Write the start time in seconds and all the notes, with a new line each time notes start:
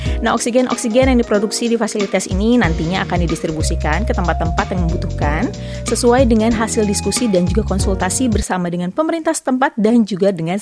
Already playing: D#5
0.03 G#3 B3 D#4 F4, kick, closed hi-hat
0.08 B4
0.27 closed hi-hat
0.37 closed hi-hat
0.58 closed hi-hat
0.70 D#5 G#5, cross-stick, closed hi-hat
0.90 B4 F5, closed hi-hat
1.02 kick, closed hi-hat
1.23 G#4 D#5, closed hi-hat
1.32 G#3 B3 D4 F4, closed hi-hat
1.37 A#4
1.56 closed hi-hat
1.67 closed hi-hat
1.87 closed hi-hat
2.00 cross-stick, closed hi-hat
2.20 closed hi-hat
2.31 kick, closed hi-hat
2.52 closed hi-hat
2.62 D#2 F#3 C4 D#4 F4, kick, closed hi-hat, crash, maracas
2.66 A#4
2.84 closed hi-hat, high conga, maracas
2.95 closed hi-hat, high conga, low conga, maracas
3.16 kick, closed hi-hat, maracas
3.28 A#4, cross-stick, closed hi-hat, maracas
3.48 C#5, muted upright bass stroke, closed hi-hat, maracas
3.60 C2 D#5, kick, closed hi-hat, low conga, maracas
3.81 closed hi-hat, maracas
3.93 closed hi-hat, maracas
4.13 F5, closed hi-hat, maracas
4.24 F5, closed hi-hat, maracas
4.45 kick, closed hi-hat, high conga, maracas
4.58 D#2, cross-stick, closed hi-hat, high conga, maracas
4.78 D#5, kick, closed hi-hat, maracas
4.88 F#1 F#3 C4 D#4 F4 A#4 D5, closed hi-hat, low conga, maracas
5.09 closed hi-hat, maracas
5.19 B1 A3 B3 C#4 F#4, kick, closed hi-hat, maracas
5.24 B4
5.28 D4
5.41 closed hi-hat, high conga, maracas
5.54 closed hi-hat, high conga, low conga, maracas
5.74 closed hi-hat, maracas
5.86 cross-stick, closed hi-hat, maracas
6.07 closed hi-hat, maracas
6.18 A1, kick, closed hi-hat, low conga, maracas
6.39 D5, closed hi-hat, maracas
6.48 E2 F#3 B3 D4 E4 E5, closed hi-hat, maracas
6.53 G#4
6.72 G#5, closed hi-hat, maracas
6.83 closed hi-hat, maracas
7.03 closed hi-hat, high conga, maracas
7.16 cross-stick, closed hi-hat, high conga, maracas
7.36 closed hi-hat, maracas
7.46 C#2, kick, closed hi-hat, low conga, maracas
7.68 closed hi-hat, maracas
7.79 F#2 A#3 C#4 F4 F#4, kick, closed hi-hat, maracas
7.83 A#4
8.00 closed hi-hat, high conga, maracas
8.11 closed hi-hat, high conga, low conga, maracas
8.32 kick, closed hi-hat, maracas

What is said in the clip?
Nah, oksigen-oksigen yang diproduksi di fasilitas ini nantinya akan didistribusikan ke tempat-tempat yang membutuhkan sesuai dengan hasil diskusi dan juga juga konsultasi bersama dengan pemerintah setempat dan juga dengan